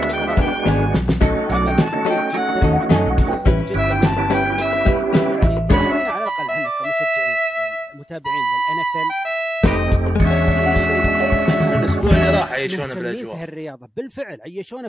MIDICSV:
0, 0, Header, 1, 9, 480
1, 0, Start_track
1, 0, Tempo, 561272
1, 1039, Time_signature, 4, 2, 24, 8
1, 11652, End_track
2, 0, Start_track
2, 0, Title_t, "Harmonica"
2, 0, Program_c, 0, 22
2, 0, Note_on_c, 0, 76, 83
2, 86, Note_off_c, 0, 76, 0
2, 109, Note_on_c, 0, 79, 84
2, 213, Note_off_c, 0, 79, 0
2, 233, Note_on_c, 0, 76, 71
2, 325, Note_off_c, 0, 76, 0
2, 351, Note_on_c, 0, 79, 82
2, 585, Note_on_c, 0, 80, 89
2, 598, Note_off_c, 0, 79, 0
2, 805, Note_off_c, 0, 80, 0
2, 1305, Note_on_c, 0, 74, 94
2, 1436, Note_on_c, 0, 79, 83
2, 1449, Note_off_c, 0, 74, 0
2, 1551, Note_on_c, 0, 81, 75
2, 1564, Note_off_c, 0, 79, 0
2, 1768, Note_off_c, 0, 81, 0
2, 1793, Note_on_c, 0, 79, 87
2, 2034, Note_on_c, 0, 78, 98
2, 2047, Note_off_c, 0, 79, 0
2, 2250, Note_off_c, 0, 78, 0
2, 3235, Note_on_c, 0, 76, 99
2, 3362, Note_on_c, 0, 79, 87
2, 3375, Note_off_c, 0, 76, 0
2, 3471, Note_on_c, 0, 81, 77
2, 3484, Note_off_c, 0, 79, 0
2, 3690, Note_off_c, 0, 81, 0
2, 3712, Note_on_c, 0, 79, 92
2, 3959, Note_on_c, 0, 76, 101
2, 3972, Note_off_c, 0, 79, 0
2, 4174, Note_off_c, 0, 76, 0
2, 4899, Note_on_c, 0, 83, 115
2, 5062, Note_on_c, 0, 76, 96
2, 5075, Note_off_c, 0, 83, 0
2, 5226, Note_on_c, 0, 74, 96
2, 5239, Note_off_c, 0, 76, 0
2, 5383, Note_on_c, 0, 83, 104
2, 5395, Note_off_c, 0, 74, 0
2, 5528, Note_off_c, 0, 83, 0
2, 5542, Note_on_c, 0, 76, 89
2, 5698, Note_on_c, 0, 74, 95
2, 5711, Note_off_c, 0, 76, 0
2, 5857, Note_on_c, 0, 76, 117
2, 5870, Note_off_c, 0, 74, 0
2, 6782, Note_off_c, 0, 76, 0
2, 7062, Note_on_c, 0, 83, 113
2, 7752, Note_off_c, 0, 83, 0
2, 7779, Note_on_c, 0, 79, 97
2, 7890, Note_off_c, 0, 79, 0
2, 7909, Note_on_c, 0, 76, 82
2, 8243, Note_off_c, 0, 76, 0
2, 8263, Note_on_c, 0, 67, 73
2, 8263, Note_on_c, 0, 71, 73
2, 8263, Note_on_c, 0, 75, 104
2, 8337, Note_off_c, 0, 71, 0
2, 8339, Note_off_c, 0, 67, 0
2, 8486, Note_off_c, 0, 75, 0
2, 8754, Note_on_c, 0, 76, 108
2, 10284, Note_off_c, 0, 76, 0
2, 10390, Note_on_c, 0, 76, 105
2, 10585, Note_off_c, 0, 76, 0
2, 11652, End_track
3, 0, Start_track
3, 0, Title_t, "Upright piano"
3, 0, Program_c, 1, 0
3, 2298, Note_on_c, 1, 77, 64
3, 2328, Note_off_c, 1, 77, 0
3, 2335, Note_on_c, 1, 78, 89
3, 2483, Note_off_c, 1, 78, 0
3, 2497, Note_on_c, 1, 80, 78
3, 2644, Note_off_c, 1, 80, 0
3, 2651, Note_on_c, 1, 78, 72
3, 2801, Note_off_c, 1, 78, 0
3, 2807, Note_on_c, 1, 71, 73
3, 2808, Note_on_c, 1, 79, 83
3, 3028, Note_off_c, 1, 71, 0
3, 3037, Note_off_c, 1, 79, 0
3, 4132, Note_on_c, 1, 75, 57
3, 4163, Note_off_c, 1, 75, 0
3, 4167, Note_on_c, 1, 67, 73
3, 4171, Note_on_c, 1, 76, 79
3, 4388, Note_off_c, 1, 67, 0
3, 4393, Note_off_c, 1, 76, 0
3, 4400, Note_on_c, 1, 67, 77
3, 4406, Note_on_c, 1, 76, 80
3, 4600, Note_on_c, 1, 75, 64
3, 4624, Note_off_c, 1, 67, 0
3, 4627, Note_off_c, 1, 76, 0
3, 4632, Note_off_c, 1, 75, 0
3, 4639, Note_on_c, 1, 76, 86
3, 5070, Note_off_c, 1, 76, 0
3, 8973, Note_on_c, 1, 76, 81
3, 9086, Note_off_c, 1, 76, 0
3, 9113, Note_on_c, 1, 78, 80
3, 9567, Note_off_c, 1, 78, 0
3, 9583, Note_on_c, 1, 73, 85
3, 9919, Note_off_c, 1, 73, 0
3, 9934, Note_on_c, 1, 76, 84
3, 10297, Note_off_c, 1, 76, 0
3, 10376, Note_on_c, 1, 76, 80
3, 10578, Note_off_c, 1, 76, 0
3, 11652, End_track
4, 0, Start_track
4, 0, Title_t, "Clean electric guitar"
4, 0, Program_c, 2, 27
4, 312, Note_on_c, 2, 54, 53
4, 323, Note_on_c, 2, 59, 62
4, 330, Note_on_c, 2, 62, 65
4, 338, Note_on_c, 2, 68, 58
4, 434, Note_off_c, 2, 68, 0
4, 442, Note_off_c, 2, 54, 0
4, 442, Note_off_c, 2, 62, 0
4, 448, Note_off_c, 2, 59, 0
4, 556, Note_on_c, 2, 54, 67
4, 562, Note_on_c, 2, 59, 77
4, 570, Note_on_c, 2, 62, 82
4, 574, Note_on_c, 2, 68, 84
4, 707, Note_off_c, 2, 54, 0
4, 710, Note_off_c, 2, 59, 0
4, 714, Note_off_c, 2, 62, 0
4, 716, Note_off_c, 2, 68, 0
4, 1033, Note_on_c, 2, 54, 81
4, 1040, Note_on_c, 2, 61, 92
4, 1047, Note_on_c, 2, 63, 97
4, 1051, Note_on_c, 2, 69, 90
4, 1149, Note_off_c, 2, 69, 0
4, 1160, Note_on_c, 2, 69, 58
4, 1163, Note_off_c, 2, 54, 0
4, 1164, Note_off_c, 2, 63, 0
4, 1166, Note_off_c, 2, 61, 0
4, 1174, Note_on_c, 2, 63, 53
4, 1184, Note_on_c, 2, 61, 44
4, 1275, Note_off_c, 2, 61, 0
4, 1276, Note_off_c, 2, 69, 0
4, 1280, Note_off_c, 2, 63, 0
4, 1753, Note_on_c, 2, 54, 70
4, 1761, Note_on_c, 2, 61, 80
4, 1766, Note_on_c, 2, 63, 89
4, 1771, Note_on_c, 2, 69, 77
4, 1875, Note_off_c, 2, 69, 0
4, 1883, Note_off_c, 2, 54, 0
4, 1883, Note_off_c, 2, 63, 0
4, 1887, Note_off_c, 2, 61, 0
4, 2236, Note_on_c, 2, 54, 54
4, 2245, Note_on_c, 2, 61, 56
4, 2255, Note_on_c, 2, 63, 65
4, 2260, Note_on_c, 2, 69, 59
4, 2352, Note_off_c, 2, 69, 0
4, 2361, Note_off_c, 2, 63, 0
4, 2365, Note_off_c, 2, 54, 0
4, 2366, Note_off_c, 2, 61, 0
4, 2474, Note_on_c, 2, 54, 89
4, 2482, Note_on_c, 2, 61, 83
4, 2486, Note_on_c, 2, 63, 83
4, 2493, Note_on_c, 2, 69, 95
4, 2627, Note_off_c, 2, 54, 0
4, 2631, Note_off_c, 2, 61, 0
4, 2633, Note_off_c, 2, 63, 0
4, 2636, Note_off_c, 2, 69, 0
4, 2956, Note_on_c, 2, 55, 80
4, 2963, Note_on_c, 2, 61, 87
4, 2968, Note_on_c, 2, 64, 93
4, 2976, Note_on_c, 2, 71, 90
4, 3072, Note_off_c, 2, 71, 0
4, 3082, Note_on_c, 2, 71, 57
4, 3084, Note_off_c, 2, 64, 0
4, 3085, Note_off_c, 2, 55, 0
4, 3089, Note_off_c, 2, 61, 0
4, 3095, Note_on_c, 2, 64, 50
4, 3104, Note_on_c, 2, 61, 45
4, 3191, Note_off_c, 2, 61, 0
4, 3194, Note_off_c, 2, 64, 0
4, 3196, Note_off_c, 2, 71, 0
4, 3677, Note_on_c, 2, 55, 69
4, 3683, Note_on_c, 2, 61, 76
4, 3689, Note_on_c, 2, 64, 79
4, 3694, Note_on_c, 2, 71, 82
4, 3793, Note_off_c, 2, 71, 0
4, 3800, Note_off_c, 2, 64, 0
4, 3805, Note_off_c, 2, 61, 0
4, 3806, Note_off_c, 2, 55, 0
4, 4150, Note_on_c, 2, 55, 57
4, 4160, Note_on_c, 2, 61, 59
4, 4169, Note_on_c, 2, 64, 62
4, 4174, Note_on_c, 2, 71, 67
4, 4267, Note_off_c, 2, 71, 0
4, 4274, Note_off_c, 2, 64, 0
4, 4281, Note_off_c, 2, 61, 0
4, 4283, Note_off_c, 2, 55, 0
4, 4386, Note_on_c, 2, 55, 83
4, 4394, Note_on_c, 2, 61, 93
4, 4398, Note_on_c, 2, 64, 88
4, 4403, Note_on_c, 2, 71, 97
4, 4544, Note_off_c, 2, 55, 0
4, 4547, Note_off_c, 2, 61, 0
4, 4550, Note_off_c, 2, 64, 0
4, 4552, Note_off_c, 2, 71, 0
4, 4873, Note_on_c, 2, 56, 82
4, 4880, Note_on_c, 2, 62, 89
4, 4887, Note_on_c, 2, 66, 99
4, 4891, Note_on_c, 2, 73, 90
4, 4990, Note_off_c, 2, 73, 0
4, 5000, Note_on_c, 2, 73, 59
4, 5004, Note_off_c, 2, 56, 0
4, 5005, Note_off_c, 2, 66, 0
4, 5008, Note_off_c, 2, 62, 0
4, 5016, Note_on_c, 2, 66, 54
4, 5023, Note_on_c, 2, 62, 49
4, 5118, Note_off_c, 2, 73, 0
4, 5126, Note_off_c, 2, 66, 0
4, 5130, Note_off_c, 2, 62, 0
4, 8240, Note_on_c, 2, 57, 75
4, 8246, Note_on_c, 2, 63, 74
4, 8254, Note_on_c, 2, 67, 81
4, 8257, Note_on_c, 2, 72, 81
4, 8391, Note_off_c, 2, 57, 0
4, 8394, Note_off_c, 2, 63, 0
4, 8398, Note_off_c, 2, 67, 0
4, 8400, Note_off_c, 2, 72, 0
4, 8685, Note_on_c, 2, 56, 88
4, 8777, Note_on_c, 2, 66, 86
4, 8816, Note_on_c, 2, 73, 94
4, 10316, Note_off_c, 2, 56, 0
4, 10319, Note_on_c, 2, 56, 80
4, 10345, Note_off_c, 2, 66, 0
4, 10371, Note_on_c, 2, 62, 78
4, 10396, Note_off_c, 2, 73, 0
4, 10412, Note_on_c, 2, 66, 82
4, 10450, Note_on_c, 2, 73, 88
4, 10555, Note_off_c, 2, 56, 0
4, 10581, Note_off_c, 2, 62, 0
4, 10602, Note_off_c, 2, 66, 0
4, 10621, Note_off_c, 2, 73, 0
4, 11652, End_track
5, 0, Start_track
5, 0, Title_t, "Tonewheel organ"
5, 0, Program_c, 3, 16
5, 0, Note_on_c, 3, 56, 67
5, 0, Note_on_c, 3, 59, 58
5, 0, Note_on_c, 3, 62, 63
5, 0, Note_on_c, 3, 66, 77
5, 834, Note_off_c, 3, 56, 0
5, 834, Note_off_c, 3, 59, 0
5, 837, Note_off_c, 3, 62, 0
5, 838, Note_off_c, 3, 66, 0
5, 1029, Note_on_c, 3, 57, 76
5, 1031, Note_on_c, 3, 61, 69
5, 1033, Note_on_c, 3, 63, 71
5, 1037, Note_on_c, 3, 66, 82
5, 1254, Note_off_c, 3, 57, 0
5, 1255, Note_off_c, 3, 61, 0
5, 1256, Note_off_c, 3, 63, 0
5, 1258, Note_off_c, 3, 66, 0
5, 1269, Note_on_c, 3, 57, 75
5, 1272, Note_on_c, 3, 61, 71
5, 1277, Note_on_c, 3, 63, 67
5, 1278, Note_on_c, 3, 66, 81
5, 1608, Note_off_c, 3, 57, 0
5, 1609, Note_off_c, 3, 61, 0
5, 1611, Note_off_c, 3, 63, 0
5, 1612, Note_off_c, 3, 66, 0
5, 1649, Note_on_c, 3, 57, 75
5, 1651, Note_on_c, 3, 61, 68
5, 1653, Note_on_c, 3, 63, 66
5, 1655, Note_on_c, 3, 66, 82
5, 1971, Note_off_c, 3, 57, 0
5, 1972, Note_off_c, 3, 61, 0
5, 1973, Note_off_c, 3, 63, 0
5, 1974, Note_off_c, 3, 66, 0
5, 1994, Note_on_c, 3, 57, 71
5, 1999, Note_on_c, 3, 61, 63
5, 2003, Note_on_c, 3, 63, 65
5, 2006, Note_on_c, 3, 66, 77
5, 2878, Note_off_c, 3, 57, 0
5, 2880, Note_off_c, 3, 61, 0
5, 2882, Note_off_c, 3, 63, 0
5, 2884, Note_off_c, 3, 66, 0
5, 3197, Note_on_c, 3, 59, 71
5, 3198, Note_on_c, 3, 61, 66
5, 3202, Note_on_c, 3, 64, 66
5, 3205, Note_on_c, 3, 67, 82
5, 3533, Note_off_c, 3, 59, 0
5, 3533, Note_off_c, 3, 61, 0
5, 3535, Note_off_c, 3, 64, 0
5, 3536, Note_off_c, 3, 67, 0
5, 3568, Note_on_c, 3, 59, 82
5, 3572, Note_on_c, 3, 61, 77
5, 3574, Note_on_c, 3, 64, 77
5, 3578, Note_on_c, 3, 67, 89
5, 3786, Note_off_c, 3, 59, 0
5, 3788, Note_off_c, 3, 61, 0
5, 3789, Note_off_c, 3, 64, 0
5, 3791, Note_off_c, 3, 67, 0
5, 3806, Note_on_c, 3, 59, 70
5, 3806, Note_on_c, 3, 61, 64
5, 3807, Note_on_c, 3, 64, 65
5, 3813, Note_on_c, 3, 67, 74
5, 4678, Note_off_c, 3, 61, 0
5, 4679, Note_off_c, 3, 59, 0
5, 4679, Note_off_c, 3, 64, 0
5, 4682, Note_off_c, 3, 67, 0
5, 4865, Note_on_c, 3, 56, 77
5, 4870, Note_on_c, 3, 62, 73
5, 4871, Note_on_c, 3, 61, 75
5, 4875, Note_on_c, 3, 66, 92
5, 5094, Note_off_c, 3, 56, 0
5, 5096, Note_off_c, 3, 62, 0
5, 5097, Note_off_c, 3, 61, 0
5, 5099, Note_off_c, 3, 66, 0
5, 8237, Note_on_c, 3, 57, 69
5, 8239, Note_on_c, 3, 60, 62
5, 8246, Note_on_c, 3, 63, 62
5, 8246, Note_on_c, 3, 67, 78
5, 8680, Note_off_c, 3, 57, 0
5, 8681, Note_off_c, 3, 60, 0
5, 8685, Note_off_c, 3, 63, 0
5, 8685, Note_off_c, 3, 67, 0
5, 8720, Note_on_c, 3, 66, 79
5, 8721, Note_on_c, 3, 61, 66
5, 8722, Note_on_c, 3, 62, 68
5, 8723, Note_on_c, 3, 56, 76
5, 10267, Note_off_c, 3, 66, 0
5, 10268, Note_off_c, 3, 56, 0
5, 10268, Note_off_c, 3, 61, 0
5, 10268, Note_off_c, 3, 62, 0
5, 10354, Note_on_c, 3, 56, 81
5, 10354, Note_on_c, 3, 61, 73
5, 10354, Note_on_c, 3, 66, 83
5, 10357, Note_on_c, 3, 62, 72
5, 10557, Note_off_c, 3, 56, 0
5, 10557, Note_off_c, 3, 61, 0
5, 10557, Note_off_c, 3, 66, 0
5, 10559, Note_off_c, 3, 62, 0
5, 11652, End_track
6, 0, Start_track
6, 0, Title_t, "Fingered electric bass"
6, 0, Program_c, 4, 33
6, 0, Note_on_c, 4, 38, 92
6, 288, Note_off_c, 4, 38, 0
6, 562, Note_on_c, 4, 32, 82
6, 777, Note_off_c, 4, 32, 0
6, 806, Note_on_c, 4, 35, 79
6, 1019, Note_off_c, 4, 35, 0
6, 1038, Note_on_c, 4, 35, 89
6, 1158, Note_off_c, 4, 35, 0
6, 1278, Note_on_c, 4, 35, 83
6, 1504, Note_off_c, 4, 35, 0
6, 2243, Note_on_c, 4, 39, 87
6, 2361, Note_off_c, 4, 39, 0
6, 2483, Note_on_c, 4, 42, 88
6, 2601, Note_off_c, 4, 42, 0
6, 2616, Note_on_c, 4, 35, 84
6, 2718, Note_off_c, 4, 35, 0
6, 2959, Note_on_c, 4, 33, 95
6, 3079, Note_off_c, 4, 33, 0
6, 3200, Note_on_c, 4, 31, 93
6, 4127, Note_off_c, 4, 31, 0
6, 4639, Note_on_c, 4, 33, 96
6, 4866, Note_off_c, 4, 33, 0
6, 4881, Note_on_c, 4, 28, 93
6, 5001, Note_off_c, 4, 28, 0
6, 8240, Note_on_c, 4, 29, 95
6, 8467, Note_off_c, 4, 29, 0
6, 8482, Note_on_c, 4, 29, 90
6, 8708, Note_off_c, 4, 29, 0
6, 8723, Note_on_c, 4, 40, 90
6, 10268, Note_off_c, 4, 40, 0
6, 10356, Note_on_c, 4, 40, 85
6, 10559, Note_off_c, 4, 40, 0
6, 11652, End_track
7, 0, Start_track
7, 0, Title_t, "Muted clean electric guitar strokes"
7, 82, Note_on_c, 9, 29, 41
7, 168, Note_off_c, 9, 29, 0
7, 203, Note_on_c, 9, 29, 42
7, 288, Note_off_c, 9, 29, 0
7, 444, Note_on_c, 9, 29, 46
7, 529, Note_off_c, 9, 29, 0
7, 798, Note_on_c, 9, 29, 40
7, 884, Note_off_c, 9, 29, 0
7, 924, Note_on_c, 9, 29, 48
7, 1010, Note_off_c, 9, 29, 0
7, 1279, Note_on_c, 9, 29, 36
7, 1365, Note_off_c, 9, 29, 0
7, 1649, Note_on_c, 9, 29, 44
7, 1735, Note_off_c, 9, 29, 0
7, 1886, Note_on_c, 9, 29, 45
7, 1971, Note_off_c, 9, 29, 0
7, 1998, Note_on_c, 9, 29, 39
7, 2083, Note_off_c, 9, 29, 0
7, 2126, Note_on_c, 9, 29, 46
7, 2212, Note_off_c, 9, 29, 0
7, 2363, Note_on_c, 9, 29, 51
7, 2448, Note_off_c, 9, 29, 0
7, 2718, Note_on_c, 9, 29, 45
7, 2803, Note_off_c, 9, 29, 0
7, 2849, Note_on_c, 9, 29, 50
7, 2935, Note_off_c, 9, 29, 0
7, 3194, Note_on_c, 9, 29, 39
7, 3280, Note_off_c, 9, 29, 0
7, 3563, Note_on_c, 9, 29, 47
7, 3649, Note_off_c, 9, 29, 0
7, 3803, Note_on_c, 9, 29, 44
7, 3889, Note_off_c, 9, 29, 0
7, 3917, Note_on_c, 9, 29, 38
7, 4003, Note_off_c, 9, 29, 0
7, 4043, Note_on_c, 9, 29, 49
7, 4129, Note_off_c, 9, 29, 0
7, 4277, Note_on_c, 9, 29, 51
7, 4362, Note_off_c, 9, 29, 0
7, 4636, Note_on_c, 9, 29, 48
7, 4721, Note_off_c, 9, 29, 0
7, 4761, Note_on_c, 9, 29, 52
7, 4847, Note_off_c, 9, 29, 0
7, 8482, Note_on_c, 9, 29, 45
7, 8567, Note_off_c, 9, 29, 0
7, 8608, Note_on_c, 9, 29, 47
7, 8693, Note_off_c, 9, 29, 0
7, 11652, End_track
8, 0, Start_track
8, 0, Title_t, "Muted fingered electric bass strokes"
8, 2849, Note_on_c, 9, 29, 36
8, 2935, Note_off_c, 9, 29, 0
8, 11652, End_track
9, 0, Start_track
9, 0, Title_t, "Drums"
9, 80, Note_on_c, 9, 42, 87
9, 166, Note_off_c, 9, 42, 0
9, 319, Note_on_c, 9, 36, 84
9, 319, Note_on_c, 9, 42, 63
9, 405, Note_off_c, 9, 36, 0
9, 405, Note_off_c, 9, 42, 0
9, 569, Note_on_c, 9, 38, 59
9, 654, Note_off_c, 9, 38, 0
9, 807, Note_on_c, 9, 38, 90
9, 892, Note_off_c, 9, 38, 0
9, 932, Note_on_c, 9, 38, 84
9, 1018, Note_off_c, 9, 38, 0
9, 1040, Note_on_c, 9, 36, 108
9, 1040, Note_on_c, 9, 42, 84
9, 1125, Note_off_c, 9, 36, 0
9, 1126, Note_off_c, 9, 42, 0
9, 1281, Note_on_c, 9, 42, 57
9, 1367, Note_off_c, 9, 42, 0
9, 1520, Note_on_c, 9, 42, 80
9, 1526, Note_on_c, 9, 38, 113
9, 1605, Note_off_c, 9, 42, 0
9, 1611, Note_off_c, 9, 38, 0
9, 1759, Note_on_c, 9, 42, 59
9, 1845, Note_off_c, 9, 42, 0
9, 2002, Note_on_c, 9, 42, 77
9, 2087, Note_off_c, 9, 42, 0
9, 2241, Note_on_c, 9, 36, 84
9, 2242, Note_on_c, 9, 42, 63
9, 2326, Note_off_c, 9, 36, 0
9, 2328, Note_off_c, 9, 42, 0
9, 2482, Note_on_c, 9, 42, 77
9, 2488, Note_on_c, 9, 38, 112
9, 2567, Note_off_c, 9, 42, 0
9, 2573, Note_off_c, 9, 38, 0
9, 2720, Note_on_c, 9, 36, 86
9, 2720, Note_on_c, 9, 42, 62
9, 2726, Note_on_c, 9, 38, 34
9, 2806, Note_off_c, 9, 36, 0
9, 2806, Note_off_c, 9, 42, 0
9, 2812, Note_off_c, 9, 38, 0
9, 2958, Note_on_c, 9, 42, 83
9, 2960, Note_on_c, 9, 36, 113
9, 3044, Note_off_c, 9, 42, 0
9, 3046, Note_off_c, 9, 36, 0
9, 3198, Note_on_c, 9, 42, 61
9, 3284, Note_off_c, 9, 42, 0
9, 3440, Note_on_c, 9, 42, 88
9, 3446, Note_on_c, 9, 38, 114
9, 3525, Note_off_c, 9, 42, 0
9, 3531, Note_off_c, 9, 38, 0
9, 3681, Note_on_c, 9, 42, 64
9, 3766, Note_off_c, 9, 42, 0
9, 3921, Note_on_c, 9, 42, 90
9, 4006, Note_off_c, 9, 42, 0
9, 4159, Note_on_c, 9, 42, 64
9, 4161, Note_on_c, 9, 36, 86
9, 4245, Note_off_c, 9, 42, 0
9, 4246, Note_off_c, 9, 36, 0
9, 4398, Note_on_c, 9, 42, 84
9, 4404, Note_on_c, 9, 38, 106
9, 4484, Note_off_c, 9, 42, 0
9, 4490, Note_off_c, 9, 38, 0
9, 4637, Note_on_c, 9, 42, 61
9, 4640, Note_on_c, 9, 36, 89
9, 4643, Note_on_c, 9, 38, 30
9, 4723, Note_off_c, 9, 42, 0
9, 4725, Note_off_c, 9, 36, 0
9, 4729, Note_off_c, 9, 38, 0
9, 4877, Note_on_c, 9, 42, 84
9, 4877, Note_on_c, 9, 49, 80
9, 4879, Note_on_c, 9, 36, 108
9, 4962, Note_off_c, 9, 42, 0
9, 4962, Note_off_c, 9, 49, 0
9, 4965, Note_off_c, 9, 36, 0
9, 8239, Note_on_c, 9, 42, 80
9, 8241, Note_on_c, 9, 36, 87
9, 8245, Note_on_c, 9, 38, 116
9, 8325, Note_off_c, 9, 42, 0
9, 8327, Note_off_c, 9, 36, 0
9, 8331, Note_off_c, 9, 38, 0
9, 8481, Note_on_c, 9, 42, 60
9, 8482, Note_on_c, 9, 36, 82
9, 8567, Note_off_c, 9, 36, 0
9, 8567, Note_off_c, 9, 42, 0
9, 8721, Note_on_c, 9, 49, 84
9, 8722, Note_on_c, 9, 36, 99
9, 8807, Note_off_c, 9, 49, 0
9, 8808, Note_off_c, 9, 36, 0
9, 8962, Note_on_c, 9, 36, 62
9, 8962, Note_on_c, 9, 49, 42
9, 9047, Note_off_c, 9, 36, 0
9, 9047, Note_off_c, 9, 49, 0
9, 9088, Note_on_c, 9, 57, 45
9, 9174, Note_off_c, 9, 57, 0
9, 9203, Note_on_c, 9, 36, 64
9, 9205, Note_on_c, 9, 49, 48
9, 9288, Note_off_c, 9, 36, 0
9, 9290, Note_off_c, 9, 49, 0
9, 9331, Note_on_c, 9, 57, 46
9, 9416, Note_off_c, 9, 57, 0
9, 9443, Note_on_c, 9, 36, 63
9, 9444, Note_on_c, 9, 49, 49
9, 9528, Note_off_c, 9, 36, 0
9, 9529, Note_off_c, 9, 49, 0
9, 9571, Note_on_c, 9, 57, 50
9, 9656, Note_off_c, 9, 57, 0
9, 9683, Note_on_c, 9, 36, 66
9, 9684, Note_on_c, 9, 49, 48
9, 9768, Note_off_c, 9, 36, 0
9, 9770, Note_off_c, 9, 49, 0
9, 9816, Note_on_c, 9, 38, 94
9, 9901, Note_off_c, 9, 38, 0
9, 9923, Note_on_c, 9, 48, 95
9, 10009, Note_off_c, 9, 48, 0
9, 10048, Note_on_c, 9, 47, 96
9, 10134, Note_off_c, 9, 47, 0
9, 10159, Note_on_c, 9, 45, 97
9, 10244, Note_off_c, 9, 45, 0
9, 10287, Note_on_c, 9, 43, 96
9, 10356, Note_on_c, 9, 49, 102
9, 10357, Note_on_c, 9, 36, 107
9, 10362, Note_on_c, 9, 38, 95
9, 10373, Note_off_c, 9, 43, 0
9, 10441, Note_off_c, 9, 49, 0
9, 10442, Note_off_c, 9, 36, 0
9, 10447, Note_off_c, 9, 38, 0
9, 11652, End_track
0, 0, End_of_file